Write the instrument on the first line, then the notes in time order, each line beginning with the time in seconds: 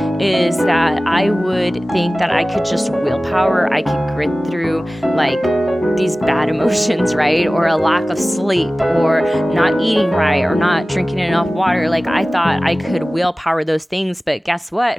upright piano
Already playing: G#1 G#2 B4 D#5 E5 G#5
0.33 E3 F#3 B3 C#4 D#4 E5
0.59 D4 G#4 B4
0.73 E2
1.12 F3 G#3 D4 E4
1.52 B1
1.89 F3 G#3 D4 E4 G#5
2.14 E5
2.29 A1 B4 C#5 F#5
2.54 G#4 C#5 E5
2.70 G#3 A3 B3 C#4
2.93 C#5
3.07 E1 E4 G#4 C#5
3.31 D#5
3.45 G#3 A3 B3 C#4 G#4 C#5 E5
3.85 D2 C5 E5 G#5
4.24 E3 F#3 C4 D4
4.64 A1
5.03 E3 F#3 C4 D4 E5
5.28 C5
5.42 E2 F#4 G#4 D#5
5.68 C#5
5.81 E3 F#3 G#3 D#4 G#4 B4 D#5
6.21 B1 G#4 B4 E5
6.60 E3 F#3 G#3 D#4 F#4 G#4 D#5
6.99 B1 D#4 G#4 B4
7.38 E3 F#3 G#3 D#4
7.62 C#5
7.77 G#2 D#4 F#4 C5
8.17 F#3 G#3 A3 C4
8.56 C#2
8.80 G#4 B4 E5
8.94 E3 B3 C#4 D#4
9.19 G#4 B4 D#5
9.33 G#1 G#2
9.57 D#4 E4 B4
9.72 E3 B3 C#4 D#4
9.96 C#5
10.11 F#2 G#4 A#4 D#5
10.50 E3 F#3 G#3 A#3 D#4
10.89 C#2
11.28 E3 F#3 G#3 A#3 D#4
11.66 B1
12.06 A#3 B3 C#4 D#4
12.45 F#1
12.84 A#3 B3 C#4 D#4
13.23 E2